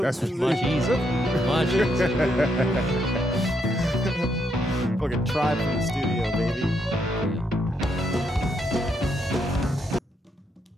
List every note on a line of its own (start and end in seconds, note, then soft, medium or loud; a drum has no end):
0.52 0.65 F#5 medium
0.64 0.85 B1 medium
0.64 0.95 B2 medium
0.64 0.95 F#3 medium
0.64 0.94 B3 loud
0.64 0.83 D5 medium
0.83 0.96 E5 medium
0.94 1.04 B1 medium
0.94 1.24 B2 medium
0.94 1.25 F#3 medium
0.94 1.25 B3 medium
0.98 1.24 F#5 medium
1.09 1.19 B1 medium
1.24 1.35 B1 medium
1.24 1.56 B2 medium
1.24 1.56 F#3 medium
1.24 1.55 B3 medium
1.24 1.54 D5 medium
1.40 1.50 B1 medium
1.55 1.65 B1 medium
1.55 1.84 B2 medium
1.55 1.84 F#3 medium
1.55 1.85 B3 medium
1.55 1.70 C#5 medium
1.69 1.79 B1 medium
1.69 2.11 B4 medium
1.84 2.05 B1 medium
1.84 2.15 B2 medium
1.84 2.14 F#3 loud
1.84 2.14 B3 loud
2.14 2.24 B1 medium
2.14 2.42 B2 medium
2.14 2.43 F#3 medium
2.14 2.43 B3 medium
2.28 2.39 B1 medium
2.43 2.54 B1 medium
2.43 2.73 B2 medium
2.43 2.73 F#3 medium
2.43 2.73 B3 medium
2.58 2.69 B1 medium
2.74 2.84 B1 medium
2.74 3.02 B2 medium
2.74 3.03 F#3 medium
2.74 3.03 B3 medium
2.89 2.99 B1 medium
2.89 3.03 A4 medium
3.03 3.13 B1 medium
3.03 3.33 B2 medium
3.03 3.33 F#3 loud
3.03 3.33 B3 loud
3.03 3.19 B4 medium
3.16 3.28 B1 medium
3.16 3.45 D5 medium
3.34 3.43 A1 medium
3.34 3.47 B2 medium
3.34 3.48 F#3 medium
3.45 3.58 B1 medium
3.45 3.58 E5 loud
3.59 3.84 E5 loud
3.64 3.73 A2 medium
3.64 3.77 B2 medium
3.64 3.78 F#3 medium
3.79 3.88 B1 medium
3.84 4.08 D5 medium
3.93 4.12 B1 medium
3.93 4.07 B2 medium
3.93 4.08 F#3 medium
4.07 4.49 B4 medium
4.23 4.33 B1 medium
4.23 4.37 B2 medium
4.23 4.37 F#3 medium
4.39 4.48 B1 medium
4.53 4.63 A1 medium
4.53 4.82 B2 medium
4.53 4.82 F#3 loud
4.53 4.83 B3 loud
4.69 4.78 B1 medium
4.83 4.93 A2 medium
4.83 4.97 B2 medium
4.83 4.97 F#3 medium
4.99 5.08 B1 medium
5.14 5.33 G1 medium
5.14 5.27 B2 medium
5.14 5.28 F#3 medium
5.30 5.44 B4 medium
5.42 5.53 A1 medium
5.42 5.73 A2 medium
5.42 5.73 E3 medium
5.42 5.73 A3 loud
5.42 5.58 C#5 medium
5.59 5.68 A1 medium
5.59 5.90 E5 loud
5.74 5.83 G1 medium
5.74 5.87 A2 medium
5.74 5.87 E3 medium
5.89 5.98 A1 medium
5.89 6.03 F#5 loud
6.03 6.13 G2 medium
6.03 6.17 A2 medium
6.03 6.17 E3 medium
6.03 6.25 F#5 loud
6.19 6.28 A1 medium
6.24 6.48 E5 loud
6.33 6.51 A1 medium
6.33 6.47 A2 medium
6.33 6.47 E3 medium
6.49 6.90 C#5 medium
6.63 6.72 A1 medium
6.63 6.77 A2 medium
6.63 6.77 E3 medium
6.78 6.87 A1 medium
6.93 7.02 G1 medium
6.93 7.22 A2 medium
6.93 7.22 E3 medium
6.93 7.23 A3 loud
7.08 7.17 A1 medium
7.23 7.32 G2 medium
7.23 7.36 A2 medium
7.23 7.37 E3 medium
7.37 7.47 A1 medium
7.52 7.68 A1 medium
7.52 7.66 A2 medium
7.52 7.66 E3 medium
7.67 7.76 F#1 medium
7.82 7.92 F#1 medium
7.82 8.10 F#2 medium
7.82 8.11 C#3 medium
7.82 8.12 F#3 loud
7.82 7.98 C#5 medium
7.82 kick loud
7.82 open hi-hat medium
7.96 8.06 F#1 medium
7.96 8.29 E5 medium
7.96 open hi-hat medium
8.11 8.22 E1 medium
8.11 8.26 F#2 medium
8.11 8.26 C#3 medium
8.11 snare loud
8.11 open hi-hat medium
8.28 8.37 F#1 medium
8.28 8.59 F#5 loud
8.28 open hi-hat medium
8.36 kick medium
8.42 8.53 E2 medium
8.42 8.56 F#2 medium
8.42 8.56 C#3 medium
8.42 kick medium
8.42 open hi-hat medium
8.57 8.67 F#1 medium
8.57 8.89 E5 medium
8.57 open hi-hat medium
8.71 8.91 F#1 medium
8.71 8.85 F#2 medium
8.71 8.86 C#3 medium
8.71 snare loud
8.71 open hi-hat medium
8.88 9.03 D5 medium
8.88 kick medium
8.88 open hi-hat medium
9.01 9.12 F#1 medium
9.01 9.15 F#2 medium
9.01 9.15 C#3 medium
9.01 9.31 C#5 medium
9.01 kick medium
9.01 open hi-hat medium
9.18 9.27 F#1 medium
9.18 open hi-hat medium
9.31 9.42 E1 medium
9.31 9.61 F#2 medium
9.31 9.61 C#3 medium
9.31 9.61 F#3 loud
9.31 snare loud
9.31 open hi-hat medium
9.47 9.56 F#1 medium
9.47 open hi-hat medium
9.55 kick medium
9.62 9.72 E2 medium
9.62 9.76 F#2 medium
9.62 9.76 C#3 medium
9.62 kick medium
9.62 open hi-hat medium
9.77 9.86 F#1 medium
9.77 open hi-hat medium
9.93 9.98 G1 medium
9.93 9.98 F#2 medium
9.93 9.98 C#3 medium
9.93 snare loud
9.93 open hi-hat medium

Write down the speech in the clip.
That's what- Much easier. Much easier. fucking tribe from the studio, baby. Hell yeah.